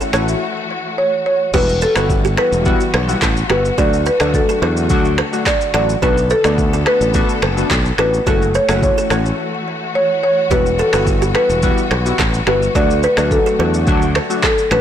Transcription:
Already playing: E3 A3 C#4 E4 F#4 E5
0.01 A4, shaker
0.13 A1 A3 C#4 E4 F#4 C#5, finger snap, cross-stick, shaker
0.28 shaker
0.98 C#5
1.26 C#5
1.54 E1 E3 G3 B3 E4 F#4 G4 B4, kick, crash, shaker
1.69 shaker
1.81 A4, shaker
1.96 G1 G3 B3 E4 F#4 B4, finger snap, cross-stick, shaker
2.10 kick, shaker
2.25 G4, shaker
2.37 G3 B3 E4 F#4 B4, finger snap, cross-stick
2.52 E1, shaker
2.65 G3 B3 E4 F#4, kick, shaker
2.80 shaker
2.94 B1 B4, finger snap, cross-stick
3.08 G3 B3 E4 F#4, shaker
3.22 A1 A4, kick, clap, shaker
3.37 shaker
3.50 G1 G3 B3 E4 F#4 G4 B4, finger snap, cross-stick
3.65 shaker
3.78 D2 D3 F#3 A3 D4 F#4 A4 D5, kick, shaker
3.93 shaker
4.06 B4, shaker
4.20 D2 F#3 A3 D4 F#4 D5, finger snap, cross-stick, shaker
4.34 A4, kick, shaker
4.49 A4, shaker
4.62 E2 F#3 A3 D4 F#4 B4
4.77 shaker
4.90 D2 F#3 A3 D4 F#4, kick, shaker
5.05 shaker
5.18 B4, finger snap, cross-stick
5.32 F#3 A3 D4 F#4, shaker
5.46 A4 D5, finger snap, kick, cross-stick, clap, shaker
5.61 shaker
5.74 A1 F#3 A3 D4 F#4 A4 D5, finger snap, cross-stick
5.89 shaker
6.02 B1 D3 A3 B3 D4 F#4 A4 B4, kick, shaker
6.18 shaker
6.30 A4 B4, shaker
6.44 D2 A3 B3 D4 F#4 D5, finger snap, cross-stick, shaker
6.58 kick, shaker
6.73 A4, shaker
6.86 A3 B3 D4 F#4 B4, finger snap, cross-stick
7.01 A1, shaker
7.14 A3 B3 D4 F#4, kick, shaker
7.29 shaker
7.42 F#1 B4, finger snap, cross-stick
7.57 A3 B3 D4 F#4, shaker
7.70 B1 A4, kick, clap, shaker
7.85 shaker
7.98 A1 A3 B3 D4 F#4 A4 B4, finger snap, cross-stick
8.14 shaker
8.26 F#1 E3 A3 C#4 E4 F#4 A4, kick, shaker
8.42 shaker
8.54 B4 C#5, shaker
8.69 F#1 A3 C#4 E4 F#4 C#5, finger snap, cross-stick, shaker
8.82 C#5, kick, shaker
8.98 A4, shaker
9.10 A1 A3 C#4 E4 F#4 C#5, finger snap, cross-stick, shaker
9.26 shaker
9.95 C#5
10.24 C#5
10.51 E1 G3 B3 E4 F#4 G4 B4, kick, shaker
10.66 shaker
10.79 A4, shaker
10.93 G1 G3 B3 E4 F#4 B4, finger snap, cross-stick, shaker
11.07 kick, shaker
11.22 G4, shaker
11.35 G3 B3 E4 F#4 B4, finger snap, cross-stick
11.50 E1, shaker
11.63 G3 B3 E4 F#4, kick, shaker
11.78 shaker
11.91 B1 B4, finger snap, cross-stick
12.05 G3 B3 E4 F#4, shaker
12.19 A1 A4, kick, clap, shaker
12.34 shaker
12.47 G1 G3 B3 E4 F#4 G4 B4, finger snap, cross-stick
12.62 shaker
12.75 D2 D3 F#3 A3 D4 F#4 A4 D5, kick, shaker
12.90 shaker
13.03 B4, shaker
13.17 D2 F#3 A3 D4 F#4 D5, finger snap, cross-stick, shaker
13.31 A4, kick, shaker
13.46 A4, shaker
13.59 E2 F#3 A3 D4 F#4 B4
13.74 shaker
13.87 D2 F#3 A3 D4 F#4, kick, shaker
14.02 shaker
14.15 B4, finger snap, cross-stick
14.30 F#3 A3 D4 F#4, shaker
14.43 A4, finger snap, kick, cross-stick, clap, shaker
14.58 shaker
14.71 A1 F#3 A3 D4 F#4 A4 B4, finger snap, cross-stick

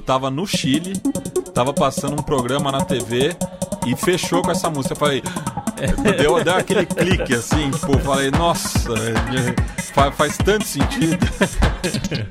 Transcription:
0.53 F#3, closed hi-hat
0.64 E3
0.74 A3, closed hi-hat
0.84 closed hi-hat
0.95 F#3, closed hi-hat
1.05 C#4, closed hi-hat
1.15 F#3, closed hi-hat
1.25 F#3, closed hi-hat
1.36 F#4, closed hi-hat
1.46 closed hi-hat
1.56 F#3, closed hi-hat
1.67 closed hi-hat
1.77 F#3, closed hi-hat
1.97 F#3, closed hi-hat
2.08 G#3, closed hi-hat
2.18 F#3, closed hi-hat
2.28 E3
2.38 A3, closed hi-hat
2.49 closed hi-hat
2.59 F#3, closed hi-hat
2.69 C#4, closed hi-hat
2.79 F#3, closed hi-hat
2.90 F#3, closed hi-hat
3.00 F#4, closed hi-hat
3.10 closed hi-hat
3.21 F#3, closed hi-hat
3.31 closed hi-hat
3.41 F#3, closed hi-hat
3.62 F#3, closed hi-hat
3.72 G#3, closed hi-hat
3.82 F#3, closed hi-hat
3.93 E3
4.03 A3, closed hi-hat
4.13 closed hi-hat
4.23 F#3, closed hi-hat
4.34 C#4, closed hi-hat
4.44 F#3, closed hi-hat
4.54 F#3, closed hi-hat
4.64 F#4, closed hi-hat
4.75 closed hi-hat
4.85 F#3, closed hi-hat
4.95 closed hi-hat
5.05 F#3, closed hi-hat
5.26 F#3, closed hi-hat
5.36 G#3, closed hi-hat
5.47 F#3, closed hi-hat
5.57 E3
5.67 A3, closed hi-hat
5.77 closed hi-hat
5.88 F#3, closed hi-hat
5.98 C#4, closed hi-hat
6.08 F#3, closed hi-hat
6.18 F#3, closed hi-hat
6.29 F#4, closed hi-hat
6.39 closed hi-hat
6.49 F#3, closed hi-hat
6.60 closed hi-hat
6.70 F#3, closed hi-hat
6.90 F#3, closed hi-hat
7.01 G#3, closed hi-hat
7.11 F#3, kick, closed hi-hat
7.21 E3
7.32 A3, open hi-hat
7.42 closed hi-hat
7.52 F#3, kick, clap, closed hi-hat
7.62 C#4, closed hi-hat
7.73 E3, open hi-hat
7.83 F#3, closed hi-hat
7.93 F#4, kick, closed hi-hat
8.03 open hi-hat
8.14 F#3, open hi-hat
8.24 closed hi-hat
8.34 F#3, kick, clap, closed hi-hat
8.55 F#3, open hi-hat
8.65 G#3, closed hi-hat
8.75 F#3, kick, closed hi-hat
8.86 E3
8.96 A3, open hi-hat
9.06 closed hi-hat
9.16 F#3, kick, clap, closed hi-hat
9.27 C#4, closed hi-hat
9.37 E3, open hi-hat
9.47 F#3, closed hi-hat
9.58 F#4, kick, closed hi-hat
9.68 closed hi-hat
9.78 F#3, open hi-hat
9.88 closed hi-hat
9.99 F#3, kick, clap, closed hi-hat
10.19 F#3, open hi-hat
10.29 G#3, closed hi-hat
10.40 F#3, kick, closed hi-hat
10.50 E3
10.60 A3, open hi-hat
10.71 closed hi-hat
10.81 F#3, kick, clap, closed hi-hat
10.91 C#4, closed hi-hat
11.01 E3, open hi-hat
11.12 F#3, closed hi-hat
11.22 F#4, kick, closed hi-hat
11.32 open hi-hat
11.42 F#3, open hi-hat
11.53 closed hi-hat
11.63 F#3, kick, clap, closed hi-hat
11.84 F#3, open hi-hat
11.94 G#3, closed hi-hat
12.04 F#3
12.14 E3

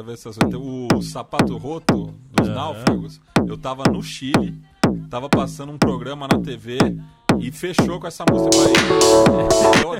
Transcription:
0.41 kick
0.90 kick
1.39 kick
1.89 kick
2.38 kick
2.87 kick
3.36 kick
3.85 kick
4.34 kick
4.83 kick
5.33 kick
5.82 kick
6.31 kick
6.80 kick
7.29 kick
7.78 kick
8.27 E4 F#4 A4 C#5, kick
8.52 open hi-hat
8.65 muted clean electric guitar stroke
8.76 muted clean electric guitar stroke, kick, clap
8.90 F#4 A4 C#5
9.01 E4 F#4 A4 C#5, open hi-hat
9.26 kick
9.50 F#4 A4 E5, open hi-hat
9.64 E4 F#4 A4 C#5
9.75 kick, clap

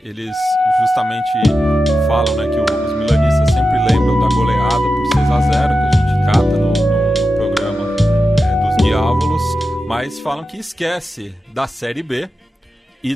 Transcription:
0.26 F#5
1.42 D2 A3 D4 E4, kick, closed hi-hat
1.47 F#4 D5 E5
1.86 C#5, closed hi-hat
2.26 D5, closed hi-hat
2.67 finger snap, closed hi-hat
3.08 D2 E5, closed hi-hat
3.48 A1 F#5, kick, closed hi-hat
3.88 B1 A3 C#4 D4, kick, closed hi-hat
3.92 F#4 A#4 B5
4.00 B4
4.31 closed hi-hat
4.71 closed hi-hat
5.11 C#2, finger snap, closed hi-hat
5.17 F#5
5.53 closed hi-hat
5.93 G1, kick, closed hi-hat
6.33 A1 G3 C#4 E4, kick, closed hi-hat
6.37 D4 F#4 B4 D5
6.75 C#5, closed hi-hat
7.16 closed hi-hat
7.57 finger snap, closed hi-hat
7.61 D5
7.98 A1, closed hi-hat
8.38 F#1, kick, closed hi-hat
8.42 F#5
8.77 E1 A3 D4 F#4, kick, closed hi-hat
8.82 G4 B4 B5
9.21 closed hi-hat
9.61 closed hi-hat
10.43 F#5
10.85 A5

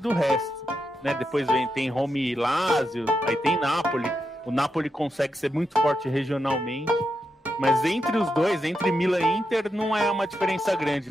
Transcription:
Already playing: A#4
0.10 A#4
0.29 A4
0.68 F4
1.08 E4
1.48 A4
2.68 A#4
3.07 A4
3.22 D5
3.27 A#4
3.46 A4
3.85 F4
4.04 E4
4.71 D#4
4.87 D4
5.76 A4
6.50 A4
6.87 A#4
7.45 A#4
7.64 A4
8.03 F4
8.13 F4
8.20 F4
8.27 F4
8.35 E4 F4
8.43 F4
8.50 F4
8.75 D5
8.80 A#4
9.20 A4
9.81 A4
9.99 A#4
10.33 A#4
10.40 A4
10.49 A4
10.57 A4
10.65 A4
10.72 A4
10.80 A4
10.86 A4

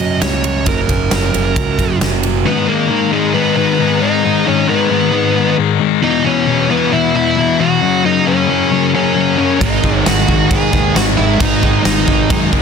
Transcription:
Already playing: F#2 C#3 F#3 A#3 F#4 D#5
0.00 F#2 C#4
0.21 C#2 A#3 C#5, snare, ride
0.44 F#3 C#5, ride
0.66 F#1 F#2 C#3 F#3 A#4, kick, ride
0.89 F#1 C#3, kick, ride
1.11 F#1 F#3, snare, ride
1.34 F#1 A#3, ride
1.56 C#2 F#4, kick, ride
1.78 F#2 C#4, kick, ride
2.01 F#1 A#3, snare, ride
2.23 F#3, ride
2.45 G#2 D#3 G#3 B3 G#4 B4 A#5
2.67 G#2 D#3 G#3 A#3 A#4
2.89 G#2 D#3 G#3
3.12 G#2 D#3 G#3 G#4
3.34 G#2 D#3 G#3 B3 B4
3.56 G#2 D#3 G#3 B3 B4
3.79 G#2 D#3 G#3
4.01 G#2 D#3 G#3 D#4 D#5
4.24 G#2 D#3 G#3
4.46 G#2 D#3 G#3 C#4 C#5
4.68 G#2 D#3 G#3 B3 B4
4.90 G#2 D#3 G#3
5.12 G#2 D#3 G#3
5.35 G#2 D#3 G#3
5.57 G#2 D#3 G#3
5.80 G#2 D#3 G#3
6.03 E2 B2 E3 D#4 E4 F#4 D#5
6.24 E2 B2 E3 C#4 C#5
6.47 E2 B2 E3
6.69 E2 B2 E3 B3 B4
6.92 E2 B2 E3 E4 E5
7.14 E2 B2 E3 E4 E5
7.37 E2 B2 E3
7.59 E2 B2 E3 F#4 F#5
7.81 F#2 C#3 F#3 C#4 G#4 A#4
8.04 F#2 C#3 F#3 D#4 D#5
8.26 F#2 C#3 F#3 C#4 C#5
8.48 F#2 C#3 F#3
8.71 F#2 C#3 F#3
8.94 F#2 C#3 F#3 C#4 C#5
9.16 F#2 C#3 F#3
9.38 F#2 C#3 F#3
9.61 G#1 G#2 D#3 G#3 D#4 B4 D#5, kick, crash
9.83 G#1 G#2 D#3 G#3, kick
10.05 G#1 G#2 D#3 G#3 F#4 F#5, snare, crash
10.18 snare
10.28 G#1 G#2 D#3 G#3, kick
10.49 G#2 D#3 G#3 G#4 G#5, kick, crash
10.72 D#2 G#2 D#3 G#3, kick
10.94 G#1 G#2 D#3 G#3 F#4 F#5, snare, crash
11.17 G#1 G#2 D#3 G#3 E4 E5
11.39 G#1 G#2 D#3 G#3 D#4 G#4 D#5, kick, crash
11.62 G#2 D#3 G#3, kick
11.84 G#1 G#2 D#3 G#3 D#4 D#5, snare, crash
12.08 G#1 G#2 D#3 G#3, kick
12.30 F#2 G#2 D#3 G#3, kick, crash
12.52 G#1 G#2 D#3 G#3, kick

